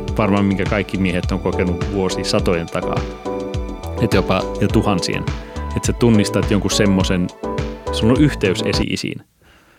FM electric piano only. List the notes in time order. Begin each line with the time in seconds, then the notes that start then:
Already playing: G3 D4 F#4 A4
0.22 G3 D4 F#4 A4
1.52 G3 D4 F#4 A4
2.10 G3 D4 F#4 B4
2.82 G3 D4 F#4 B4
3.25 G3 D4 F#4 B4
3.97 G3 D4 F#4 B4
4.11 G3 D4 F#4 A4
4.40 G3 D4 F#4 B4
4.83 A3 C#4 G4 B4
4.90 D4
6.13 A3 D4 G4 B4
6.71 A3 D4 G4 C#5
7.43 A3 D4 G4 B4
7.86 A3 D4 G4 B4
8.58 A3 D4 G4 B4
8.73 A3 D4 G4 B4